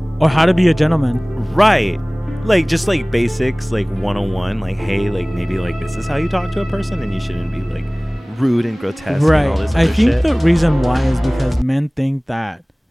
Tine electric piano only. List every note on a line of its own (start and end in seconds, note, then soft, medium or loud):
0.00 0.28 C4 medium
0.00 0.28 E4 medium
0.00 0.28 F4 medium
0.00 0.28 A4 medium
0.30 4.76 C4 medium
0.30 4.76 F4 medium
0.30 4.76 A4 medium
0.30 4.76 E5 medium
4.79 9.25 C4 medium
4.79 9.25 E4 medium
4.79 9.25 F4 medium
4.79 9.25 A4 medium
9.28 9.43 C4 medium
9.28 9.43 E4 medium
9.28 9.43 F4 medium
9.28 9.43 A4 medium
10.68 10.81 C4 medium
10.68 10.81 E4 medium
10.68 10.81 F4 medium
10.68 10.81 A4 medium
10.84 10.95 C4 medium
10.84 10.95 E4 medium
10.84 10.95 F4 medium
10.84 10.95 A4 medium
11.24 11.39 C4 medium
11.24 11.39 E4 medium
11.24 11.39 F4 medium
11.24 11.39 B4 loud
11.51 11.62 C4 medium
11.51 11.62 E4 medium
11.51 11.62 F4 medium
11.51 11.62 A4 medium